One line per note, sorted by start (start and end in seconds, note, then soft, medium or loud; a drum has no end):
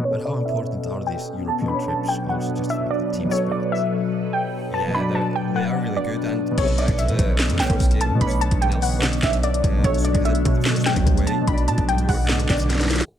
0.00 1.60 B2 medium
0.00 1.64 B3 medium
0.05 6.54 B2 medium
0.05 1.66 B3 medium
0.05 1.66 C#4 medium
0.05 1.66 A4 medium
0.05 0.21 C#5 loud
0.11 1.68 A4 medium
0.26 0.41 D5 medium
0.45 1.03 E5 medium
1.07 1.45 G5 medium
1.48 1.64 A5 medium
1.62 3.24 B2 medium
1.62 3.27 B3 medium
1.68 6.54 F#3 medium
1.68 3.30 D4 medium
1.68 3.29 D4 medium
1.68 6.54 B4 loud
1.68 1.84 B5 medium
1.74 3.31 C#5 medium
1.88 2.04 A5 medium
2.08 2.24 G5 medium
2.29 2.68 F#5 medium
2.70 2.86 E5 medium
2.91 3.06 D5 medium
3.25 4.87 B2 medium
3.25 4.90 F#3 medium
3.31 4.93 A4 medium
3.31 4.92 A4 medium
3.31 3.47 C#5 medium
3.37 4.94 C#5 medium
3.52 3.67 D5 medium
3.72 4.30 E5 medium
4.33 4.72 G5 medium
4.74 4.90 A5 medium
4.88 6.50 B2 medium
4.88 6.53 F#3 medium
4.95 6.56 D4 medium
4.95 6.55 D4 medium
4.95 5.10 B5 medium
5.00 6.57 D5 medium
5.15 5.31 A5 medium
5.36 5.51 G5 medium
5.56 5.94 F#5 medium
5.97 6.54 D5 medium
6.51 7.54 B2 medium
6.51 7.57 B3 medium
6.58 6.87 B1 loud
6.58 8.19 E3 medium
6.58 8.19 A3 medium
6.58 8.19 C#4 loud
6.58 7.59 A4 medium
6.58 6.74 C#5 loud
6.58 kick loud
6.58 closed hi-hat medium
6.58 crash loud
6.63 7.61 C#5 medium
6.68 closed hi-hat medium
6.78 6.94 D5 medium
6.78 closed hi-hat medium
6.88 7.10 B1 loud
6.88 kick medium
6.88 closed hi-hat medium
6.98 7.56 E5 medium
6.98 closed hi-hat medium
7.08 7.19 B2 loud
7.08 closed hi-hat soft
7.19 7.51 B1 loud
7.19 kick medium
7.19 closed hi-hat medium
7.39 snare loud
7.39 clap medium
7.39 closed hi-hat medium
7.50 7.61 F#2 loud
7.50 closed hi-hat medium
7.57 7.70 B1 loud
7.57 8.14 B2 medium
7.57 8.18 B3 medium
7.57 8.22 A4 soft
7.57 7.98 G5 medium
7.57 snare medium
7.57 clap medium
7.57 closed hi-hat medium
7.63 8.23 C#5 medium
7.70 8.12 B1 loud
7.70 kick loud
7.70 closed hi-hat medium
7.80 kick loud
7.80 closed hi-hat medium
7.91 closed hi-hat medium
8.01 8.17 A5 medium
8.01 closed hi-hat medium
8.11 8.21 B2 loud
8.15 9.77 B2 medium
8.15 9.80 B3 medium
8.21 8.50 B1 loud
8.21 9.83 D3 medium
8.21 9.83 B3 medium
8.21 13.06 D4 loud
8.21 9.82 D4 medium
8.21 8.37 B5 medium
8.21 kick loud
8.21 closed hi-hat medium
8.27 9.84 C#5 medium
8.31 closed hi-hat medium
8.41 8.57 A5 medium
8.41 closed hi-hat medium
8.51 9.20 B1 loud
8.51 kick medium
8.51 closed hi-hat medium
8.62 8.78 G5 medium
8.62 closed hi-hat medium
8.72 closed hi-hat soft
8.82 9.21 F#5 medium
8.82 open hi-hat medium
9.02 snare loud
9.02 clap medium
9.02 closed hi-hat medium
9.13 closed hi-hat medium
9.22 9.62 B1 loud
9.22 9.39 E5 medium
9.22 kick medium
9.22 snare loud
9.22 clap medium
9.22 closed hi-hat medium
9.33 closed hi-hat medium
9.43 9.59 D5 medium
9.43 closed hi-hat medium
9.54 closed hi-hat medium
9.64 9.84 B1 loud
9.64 kick loud
9.64 closed hi-hat medium
9.78 11.40 B2 medium
9.78 11.43 F#3 medium
9.84 10.14 B1 loud
9.84 11.46 F#3 medium
9.84 11.46 A3 medium
9.84 11.45 A4 medium
9.84 10.00 C#5 loud
9.84 kick loud
9.84 closed hi-hat medium
9.90 11.47 C#5 medium
9.94 closed hi-hat medium
10.05 10.20 D5 medium
10.05 closed hi-hat medium
10.15 10.44 B1 loud
10.15 kick medium
10.15 closed hi-hat medium
10.25 10.83 E5 medium
10.25 closed hi-hat medium
10.35 closed hi-hat soft
10.45 10.95 B2 loud
10.45 kick medium
10.45 closed hi-hat medium
10.65 snare loud
10.65 clap medium
10.65 closed hi-hat medium
10.76 closed hi-hat medium
10.86 11.25 G5 medium
10.86 snare loud
10.86 clap medium
10.86 closed hi-hat medium
10.96 11.26 D2 loud
10.96 kick loud
10.96 closed hi-hat medium
11.07 kick loud
11.07 closed hi-hat medium
11.17 closed hi-hat medium
11.27 11.43 A5 medium
11.27 closed hi-hat medium
11.42 13.03 B2 medium
11.42 13.06 F#3 medium
11.48 11.69 B1 loud
11.48 13.06 D3 medium
11.48 13.06 B3 medium
11.48 13.06 D4 medium
11.48 11.63 B5 medium
11.48 kick loud
11.48 closed hi-hat medium
11.53 13.06 D5 medium
11.58 closed hi-hat medium
11.68 11.78 B2 loud
11.68 11.84 A5 medium
11.68 closed hi-hat medium
11.78 12.08 B1 loud
11.78 kick medium
11.78 closed hi-hat medium
11.89 12.04 G5 medium
11.89 closed hi-hat medium
11.98 closed hi-hat soft
12.09 12.48 B1 loud
12.09 12.47 F#5 loud
12.09 kick medium
12.09 open hi-hat medium
12.28 snare loud
12.28 clap medium
12.28 closed hi-hat medium
12.40 closed hi-hat medium
12.49 13.06 B1 loud
12.49 13.06 D5 medium
12.49 kick medium
12.49 snare loud
12.49 clap medium
12.49 closed hi-hat medium
12.60 closed hi-hat medium
12.70 snare medium
12.70 closed hi-hat medium
12.75 snare medium
12.80 snare medium
12.80 closed hi-hat medium
12.85 snare medium
12.90 snare medium
12.90 closed hi-hat medium
12.96 snare medium
12.96 closed hi-hat medium
13.01 snare loud
13.01 closed hi-hat medium